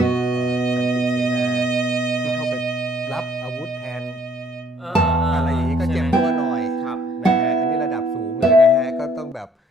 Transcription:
Already playing: B2
0.00 B3 F#4 D#5
4.95 E2 A5
6.12 B3 E4 G5
7.25 B3 E4 F#5
8.42 B3 E4 E5

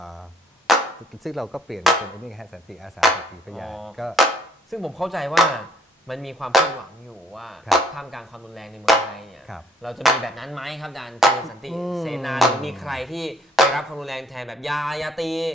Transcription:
0.71 clap
1.87 clap
3.04 clap
4.20 clap
5.38 clap
6.56 clap
7.73 clap
8.89 clap
10.07 clap
11.24 clap
12.42 clap
13.60 clap

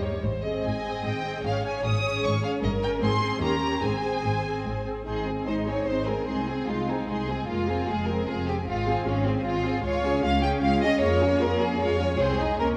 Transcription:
Already playing: G2
0.02 A#3 C#5
0.13 G3
0.23 G#1 G#2 C5
0.43 C4 G#4 D#5
0.64 G#1 G#2 D#5 G#5
0.84 C4 G#4
1.04 G#1 G#2 G5
1.25 C4 G#4
1.45 G#1 G#2 C#4 G#4 C#5 F5
1.64 C#4 G#4 G#5
1.84 G#1 G#2 D#6
2.04 C#4 G#4
2.24 G#1 G#2 C#6
2.43 C#4 G#4 F5
2.63 G1 G2 A#4 D#5
2.82 C#4 A#4 G5
3.02 G#1 G#2 C4 G#4 C6
3.22 C4 G#4
3.42 D#2 C#4 G4 A#4 A#5
3.62 C#4 G4
3.82 G#1 G#2 C4 G#4 C5 G#5
4.03 C4 G#4
4.25 G#1 G#2
4.44 C4 G#4
4.65 G#1 G#2
4.86 C4 G#4
5.06 G#1 G#3 C4 D#4 G#4 C6
5.27 C4 G#4 G#5
5.47 G#1 G#3 D#4 C5 C6
5.67 C4 G#4 C#5 G#5
5.87 G#1 G#3 C4 D#4 C5 C6
6.07 C4 G#4 A#4 G#5
6.27 C2 G#3 D#4 G#4 C6
6.48 C4 G#4 G#5
6.67 C2 G#3 D#4 F4 C6
6.89 C4 D#4 G#4 G#5
7.09 C2 G#3 D#4 G#4 C6
7.29 C4 G#4 G#5
7.48 F1 G#3 A#3 F4 F5
7.68 C4 G#4 G#5
7.88 F1 G#3 F4 G#4 F5
8.07 C4 G#4 A#4 G#5
8.27 F1 G#3 C4 F4 G#4 F5
8.47 C4 G4 G#4 G#5
8.67 G#1 G#3 C4 F4 F5
8.87 C4 G#4 G#5
9.06 G#1 G#3 C#4 F4 F5
9.26 C4 G#4 G#5
9.45 G#1 G#3 F4 F5
9.65 C4 G#4 G#5
9.84 C#2 G#3 F4 C#5 F5
10.04 C#4 G#4 G#5
10.23 C#2 G#3 C#4 F4 F5
10.43 C#4 G#4 G5 G#5
10.62 C#2 G#3 F4 F5
10.82 C#4 G#4 D#5 G#5
11.01 F2 A#3 F4 G#4 C#5 F5
11.22 C#4 F4 G#5
11.41 F2 F4 G#4 A#4 F5
11.61 C#4 F4 G#4 G#5
11.79 F2 G#3 F4 G#4 C#5 F5
12.00 C#4 F4 G#5
12.20 C2 C4 G#4 C5 C6
12.40 D#4 D#5 G#5
12.59 C#2 A#3 C#4 A#4 C#5

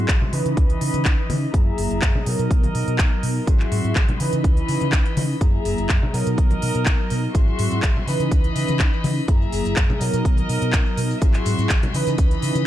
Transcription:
Already playing: F#3 C4 E4 F#4 G#4 E5 C6
0.08 G#1, kick, clap, closed hi-hat
0.21 low conga, maracas
0.32 C#3 E3 C#4 D#4 B4 D#5 B5, open hi-hat, maracas
0.45 C#3, closed hi-hat, maracas
0.57 C#2, kick, closed hi-hat
0.70 closed hi-hat, maracas
0.81 C#3, open hi-hat, maracas
0.94 C#3, closed hi-hat, high conga, maracas
1.05 C#2, kick, clap, closed hi-hat
1.29 C#3, open hi-hat, high conga, maracas
1.43 maracas
1.53 F#2 F#3 A#3 E4 G#4 E5 A#5, kick, closed hi-hat
1.67 maracas
1.78 F#1, open hi-hat, maracas
1.91 F#1, closed hi-hat, maracas
2.02 F#2, kick, clap, closed hi-hat
2.15 low conga, maracas
2.26 B2 F#3 B3 D#4 A#4 D#5, open hi-hat, maracas
2.39 B2, closed hi-hat, maracas
2.50 B1, kick, closed hi-hat, maracas
2.63 closed hi-hat, high conga, maracas
2.75 B2, open hi-hat, maracas
2.87 B2, closed hi-hat, maracas
2.98 B1, kick, clap, closed hi-hat
3.23 B2, open hi-hat, maracas
3.36 maracas
3.47 G#1 F#3 C4 E4 F#4 G#4 E5 C6, kick, closed hi-hat
3.60 clap
3.72 G#2, open hi-hat, maracas
3.84 G#2, closed hi-hat, maracas
3.96 G#1, kick, clap, closed hi-hat
4.08 closed hi-hat, low conga, maracas
4.20 C#3 E3 C#4 D#4 B4 D#5 B5, open hi-hat, maracas
4.33 C#3, closed hi-hat, maracas
4.44 C#2, kick, closed hi-hat, maracas
4.57 closed hi-hat, maracas
4.69 C#3, open hi-hat, maracas
4.81 C#3, closed hi-hat, high conga, maracas
4.92 C#2, kick, clap, closed hi-hat
5.05 closed hi-hat, maracas
5.17 C#3, open hi-hat, high conga, maracas
5.30 maracas
5.41 F#2 F#3 A#3 E4 G#4 E5 A#5, kick, closed hi-hat, maracas
5.54 maracas
5.65 F#1, open hi-hat, maracas
5.78 F#1, closed hi-hat, maracas
5.89 F#2, kick, clap, closed hi-hat
6.02 low conga, maracas
6.13 B2 F#3 B3 D#4 A#4 D#5, open hi-hat, maracas
6.26 B2, closed hi-hat, maracas
6.37 B1, kick, closed hi-hat, maracas
6.51 closed hi-hat, high conga, maracas
6.62 B2, open hi-hat, maracas
6.74 B2, closed hi-hat, maracas
6.86 B1, kick, clap, closed hi-hat
6.99 maracas
7.10 B2, open hi-hat, maracas
7.24 maracas
7.34 G#1 F#3 C4 E4 F#4 G#4 E5 C6, kick, closed hi-hat, maracas
7.47 maracas
7.59 G#2, open hi-hat, maracas
7.71 G#2, closed hi-hat, maracas
7.82 G#1, kick, clap, closed hi-hat, maracas
7.96 low conga, maracas
8.07 C#3 E3 C#4 D#4 B4 D#5 B5, open hi-hat, maracas
8.20 C#3, closed hi-hat, maracas
8.32 C#2, kick, closed hi-hat, maracas
8.44 closed hi-hat, maracas
8.56 C#3, open hi-hat, maracas
8.68 C#3, closed hi-hat, high conga, maracas
8.79 C#2, kick, clap, closed hi-hat, maracas
8.93 maracas
9.04 C#3, open hi-hat, high conga, maracas
9.18 maracas
9.28 F#2 F#3 A#3 E4 G#4 E5 A#5, kick, closed hi-hat, maracas
9.42 maracas
9.52 F#1, open hi-hat, maracas
9.65 F#1, closed hi-hat, maracas
9.76 F#2, kick, clap, closed hi-hat, maracas
9.90 low conga, maracas
10.00 B2 F#3 B3 D#4 A#4 D#5, open hi-hat, maracas
10.13 B2, closed hi-hat, maracas
10.25 B1, kick, closed hi-hat, maracas
10.37 closed hi-hat, high conga, maracas
10.49 B2, open hi-hat, maracas
10.62 B2, closed hi-hat, maracas
10.73 B1, kick, clap, closed hi-hat, maracas
10.86 maracas
10.97 B2, open hi-hat, maracas
11.11 maracas
11.21 G#1 F#3 C4 E4 F#4 G#4 E5 C6, kick, closed hi-hat, maracas
11.34 clap, closed hi-hat, maracas
11.46 G#2, open hi-hat, maracas
11.58 G#2, closed hi-hat, maracas
11.69 G#1, kick, clap, closed hi-hat, maracas
11.83 closed hi-hat, low conga, maracas
11.94 C#3 E3 C#4 D#4 B4 D#5 B5, open hi-hat, maracas
12.07 C#3, closed hi-hat, maracas
12.18 C#2, kick, closed hi-hat, maracas
12.31 closed hi-hat, maracas
12.42 C#3, open hi-hat, maracas
12.55 C#3, closed hi-hat, high conga, maracas

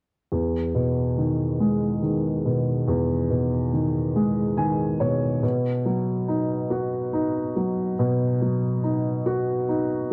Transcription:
0.32 E2
0.75 B2
1.18 D#3
1.60 G#3
2.02 D#3
2.45 B2
2.88 E2
3.30 B2
3.73 D#3
4.16 G#3
4.57 D#3 G#5
5.00 B2 C#5
5.43 B2
5.86 F#3
6.28 D#4
6.70 F#4
7.13 D#4
7.56 F#3
7.99 B2
8.42 F#3
8.83 D#4
9.26 F#4
9.69 D#4

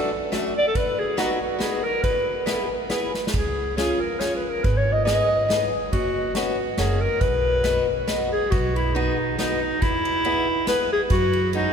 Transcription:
Already playing: A4
0.32 F#2 A3 D4 F#4, snare, ride
0.58 D5
0.67 A4
0.75 B4, kick, ride
0.98 G#4
1.17 B3 D#4 F#4, snare, ride
1.42 F#4
1.59 B3 D#4 F#4 G#4, snare, ride
1.83 A#4
2.03 B4, kick, ride
2.46 B3 E4 G#4, snare, ride
2.89 B3 E4 G#4, snare, ride
3.14 snare
3.27 snare
3.33 C#2 G#4, kick, ride
3.77 C#4 F4 G#4, snare, ride
4.00 A#4
4.19 C#4 F4 G#4 C#5, snare, ride
4.36 B4
4.50 A#4
4.63 G#1 B4, kick, ride
4.77 C#5
4.92 D#5
5.05 B3 D#4 G#4 D#5, snare, ride
5.49 B3 D#4 G#4, snare, ride
5.92 F#1 F#4, kick, ride
6.35 B3 C#4 F#4, snare, ride
6.77 F#1 A#3 C#4 F#4 G#4, snare, ride
7.00 A#4
7.20 B1 B4, kick, ride
7.64 B3 D#4 F#4, snare, ride
8.07 B3 D#4 F#4, snare, ride
8.32 G#4
8.51 B1 F#4, kick, ride
8.75 E4, ride
8.94 B3 D#4 F#4, ride
9.38 B3 D#4 F#4, snare, ride
9.60 D#4
9.82 E2 E4, kick, ride
10.05 ride
10.25 B3 E4 G#4, ride
10.67 B3 E4 G#4 B4, snare, ride
10.92 G#4
11.10 F#2 F#4, kick, ride
11.33 ride
11.53 G#3 C#4 D#4 F#4, ride

